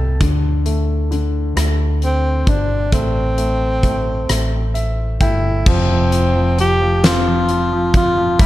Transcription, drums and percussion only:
0.21 kick, closed hi-hat
0.66 closed hi-hat
1.12 closed hi-hat
1.57 cross-stick, closed hi-hat
2.02 closed hi-hat
2.47 kick, closed hi-hat
2.92 kick, closed hi-hat
3.38 closed hi-hat
3.83 kick, closed hi-hat
4.29 cross-stick, closed hi-hat
4.75 closed hi-hat
5.21 kick, closed hi-hat
5.66 kick, crash
6.12 closed hi-hat
6.59 closed hi-hat
7.04 snare, closed hi-hat
7.49 closed hi-hat
7.94 kick, closed hi-hat
8.39 kick, closed hi-hat

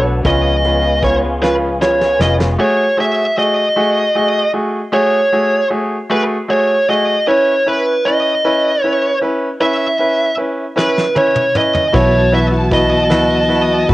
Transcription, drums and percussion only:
0.25 kick, closed hi-hat
0.65 closed hi-hat
1.03 kick, closed hi-hat
1.43 snare
1.82 snare
2.01 snare
2.21 snare
2.40 snare
10.78 snare
10.98 snare
11.16 high tom
11.36 mid tom
11.55 mid tom
11.75 floor tom
11.94 kick, ride
12.34 ride
12.72 kick, ride
13.10 snare, ride
13.50 ride
13.89 kick, ride

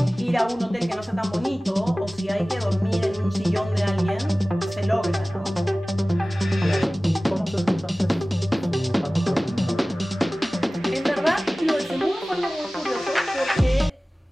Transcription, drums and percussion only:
0.07 shaker
0.18 shaker
0.39 shaker
0.49 shaker
0.60 shaker
0.81 shaker
0.91 shaker
1.02 shaker
1.23 shaker
1.34 shaker
1.45 shaker
1.66 shaker
1.76 shaker
1.87 shaker
2.08 shaker
2.18 shaker
2.29 shaker
2.50 shaker
2.61 shaker
2.71 shaker
2.93 shaker
3.03 shaker
3.14 shaker
3.35 shaker
3.45 shaker
3.56 shaker
3.77 shaker
3.87 shaker
3.98 shaker
4.19 shaker
4.29 shaker
4.40 shaker
4.62 shaker
4.72 shaker
4.83 shaker
5.04 shaker
5.14 shaker
5.25 shaker
5.46 shaker
5.56 shaker
5.67 shaker
5.88 shaker
5.98 shaker
6.09 shaker
6.31 shaker
6.41 shaker
6.52 shaker
6.73 shaker
6.83 kick, snare, closed hi-hat, shaker
6.94 closed hi-hat, shaker
7.04 open hi-hat, mid tom
7.15 closed hi-hat, shaker
7.25 kick, snare, closed hi-hat, shaker
7.36 closed hi-hat, mid tom, shaker
7.46 open hi-hat
7.57 closed hi-hat, shaker
7.67 kick, snare, closed hi-hat, mid tom, shaker
7.78 closed hi-hat, shaker
7.88 open hi-hat
8.00 closed hi-hat, mid tom, shaker
8.10 kick, snare, closed hi-hat, shaker
8.21 closed hi-hat, shaker
8.31 open hi-hat, mid tom
8.42 closed hi-hat, shaker
8.52 kick, snare, closed hi-hat, shaker
8.63 closed hi-hat, mid tom, shaker
8.73 open hi-hat
8.84 closed hi-hat, shaker
8.94 kick, snare, closed hi-hat, mid tom, shaker
9.05 closed hi-hat, shaker
9.15 open hi-hat
9.26 closed hi-hat, mid tom, shaker
9.36 kick, snare, closed hi-hat, shaker
9.47 closed hi-hat, shaker
9.57 open hi-hat, mid tom
9.69 closed hi-hat, shaker
9.79 kick, snare, closed hi-hat, shaker
9.90 closed hi-hat, mid tom, shaker
10.00 open hi-hat
10.11 closed hi-hat, shaker
10.21 kick, snare, closed hi-hat, mid tom, shaker
10.32 closed hi-hat, shaker
10.42 snare, open hi-hat
10.53 closed hi-hat, mid tom, shaker
10.63 kick, snare, closed hi-hat, shaker
10.74 closed hi-hat, shaker
10.84 snare, open hi-hat, mid tom
10.95 closed hi-hat, shaker
11.05 kick, snare, closed hi-hat, shaker
11.16 closed hi-hat, mid tom, shaker
11.27 snare, open hi-hat
11.37 closed hi-hat, shaker
11.48 kick, snare, closed hi-hat, mid tom, shaker
11.59 closed hi-hat, shaker
11.69 snare, open hi-hat
11.80 closed hi-hat, mid tom, shaker
13.17 clap
13.49 clap
13.59 kick, closed hi-hat, crash, ride, shaker
13.70 closed hi-hat, shaker
13.80 open hi-hat, mid tom

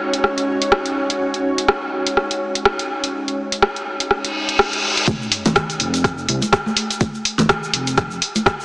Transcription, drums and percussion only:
0.14 closed hi-hat
0.24 cross-stick
0.38 closed hi-hat
0.62 closed hi-hat
0.72 cross-stick
0.86 closed hi-hat
1.10 closed hi-hat
1.34 closed hi-hat
1.58 closed hi-hat
1.68 cross-stick
2.07 closed hi-hat
2.17 cross-stick
2.31 closed hi-hat
2.55 closed hi-hat
2.65 cross-stick
2.79 closed hi-hat
3.04 closed hi-hat
3.28 closed hi-hat
3.52 closed hi-hat
3.62 cross-stick
3.76 closed hi-hat
4.00 closed hi-hat
4.11 cross-stick
4.25 closed hi-hat
4.49 closed hi-hat
4.59 cross-stick
4.73 closed hi-hat
4.97 closed hi-hat
5.08 kick, closed hi-hat, high conga, shaker
5.22 shaker
5.32 open hi-hat
5.46 closed hi-hat, high conga, low conga, shaker
5.56 kick, cross-stick, closed hi-hat, low conga, shaker
5.70 open hi-hat, shaker
5.80 open hi-hat
5.94 closed hi-hat, shaker
6.04 kick, cross-stick, closed hi-hat, shaker
6.18 shaker
6.29 open hi-hat, high conga
6.41 closed hi-hat, high conga, shaker
6.52 kick, cross-stick, closed hi-hat, shaker
6.66 high conga, shaker
6.77 open hi-hat
6.91 closed hi-hat, shaker
7.01 kick, closed hi-hat, high conga, shaker
7.15 shaker
7.25 open hi-hat
7.38 closed hi-hat, high conga, low conga, shaker
7.49 kick, cross-stick, closed hi-hat, low conga, shaker
7.63 shaker
7.74 open hi-hat
7.87 closed hi-hat, shaker
7.97 kick, cross-stick, closed hi-hat, shaker
8.11 shaker
8.22 open hi-hat
8.35 closed hi-hat, high conga, shaker
8.46 kick, cross-stick, closed hi-hat, shaker
8.60 shaker

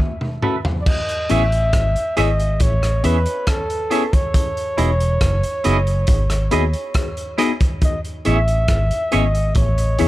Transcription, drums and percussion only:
0.21 mid tom
0.42 mid tom
0.65 floor tom
0.86 kick, crash
1.09 closed hi-hat
1.29 closed hi-hat
1.52 closed hi-hat
1.73 kick, cross-stick, closed hi-hat
1.96 closed hi-hat
2.17 closed hi-hat
2.40 closed hi-hat
2.60 kick, closed hi-hat
2.83 cross-stick, closed hi-hat
3.04 closed hi-hat
3.26 closed hi-hat
3.47 kick, cross-stick, closed hi-hat
3.70 closed hi-hat
3.91 closed hi-hat
4.13 kick, closed hi-hat
4.34 kick, closed hi-hat
4.57 closed hi-hat
4.78 closed hi-hat
5.00 closed hi-hat
5.21 kick, cross-stick, closed hi-hat
5.43 closed hi-hat
5.64 closed hi-hat
5.87 closed hi-hat
6.07 kick, closed hi-hat
6.30 cross-stick, closed hi-hat
6.51 closed hi-hat
6.73 closed hi-hat
6.94 kick, cross-stick, closed hi-hat
7.17 closed hi-hat
7.38 cross-stick, closed hi-hat
7.60 kick, closed hi-hat
7.82 kick, closed hi-hat
8.05 closed hi-hat
8.25 closed hi-hat
8.48 closed hi-hat
8.68 kick, cross-stick, closed hi-hat
8.91 closed hi-hat
9.12 closed hi-hat
9.35 closed hi-hat
9.55 kick, closed hi-hat
9.78 closed hi-hat
9.99 closed hi-hat

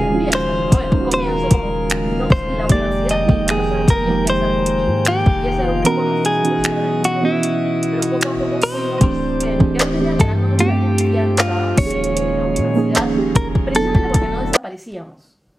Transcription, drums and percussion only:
0.32 finger snap, closed hi-hat
0.72 kick, closed hi-hat
0.92 kick
1.11 closed hi-hat
1.51 kick, closed hi-hat
1.90 finger snap, closed hi-hat
2.30 kick
2.69 kick, closed hi-hat
3.09 closed hi-hat
3.29 kick
3.48 finger snap, closed hi-hat
3.88 kick, closed hi-hat
4.27 closed hi-hat
4.66 closed hi-hat
5.05 finger snap, closed hi-hat
5.26 kick
5.85 closed hi-hat
6.25 closed hi-hat
6.45 closed hi-hat
6.64 finger snap, closed hi-hat
7.04 closed hi-hat
7.43 closed hi-hat
7.83 closed hi-hat
8.02 closed hi-hat
8.21 finger snap, closed hi-hat
8.62 open hi-hat
9.01 kick, closed hi-hat
9.40 closed hi-hat
9.60 kick
9.79 clap, closed hi-hat
10.19 kick, closed hi-hat
10.59 closed hi-hat
10.98 closed hi-hat
11.37 clap, closed hi-hat
11.77 kick, closed hi-hat, open hi-hat
11.90 closed hi-hat
12.04 closed hi-hat
12.17 closed hi-hat
12.56 closed hi-hat
12.95 clap, closed hi-hat
13.35 kick, closed hi-hat
13.55 kick
13.75 closed hi-hat
13.95 kick
14.14 kick, closed hi-hat
14.53 closed hi-hat

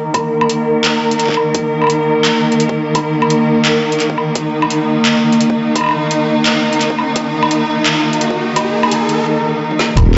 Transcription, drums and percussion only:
0.14 kick, closed hi-hat, low woodblock
0.41 low woodblock
0.49 closed hi-hat
0.84 clap, closed hi-hat
1.11 closed hi-hat
1.20 clap, closed hi-hat
1.24 clap
1.29 kick, clap
1.33 clap
1.37 low woodblock
1.55 kick, closed hi-hat
1.82 low woodblock
1.84 low woodblock
1.87 closed hi-hat, low woodblock
2.25 clap, closed hi-hat
2.52 closed hi-hat
2.60 closed hi-hat
2.69 kick
2.95 kick, closed hi-hat, low woodblock
3.22 low woodblock
3.30 closed hi-hat
3.65 clap, closed hi-hat
3.92 closed hi-hat
4.00 clap, closed hi-hat
4.10 kick
4.18 low woodblock
4.35 kick, closed hi-hat
4.62 low woodblock
4.70 closed hi-hat
5.05 clap, closed hi-hat
5.32 closed hi-hat
5.41 closed hi-hat
5.50 kick
5.76 kick, closed hi-hat, low woodblock
5.78 low woodblock
5.81 low woodblock
5.84 low woodblock
5.86 low woodblock
5.89 low woodblock
5.91 low woodblock
6.11 closed hi-hat
6.46 clap, closed hi-hat
6.73 closed hi-hat
6.81 clap, closed hi-hat
6.90 kick
6.99 low woodblock
7.16 kick, closed hi-hat
7.43 low woodblock
7.51 closed hi-hat
7.86 clap, closed hi-hat
8.13 closed hi-hat
8.21 closed hi-hat
8.30 kick
8.56 kick, closed hi-hat, low woodblock
8.83 low woodblock
8.91 closed hi-hat
9.09 closed hi-hat
9.71 high tom
9.79 snare
9.89 mid tom
9.97 kick, closed hi-hat, low woodblock

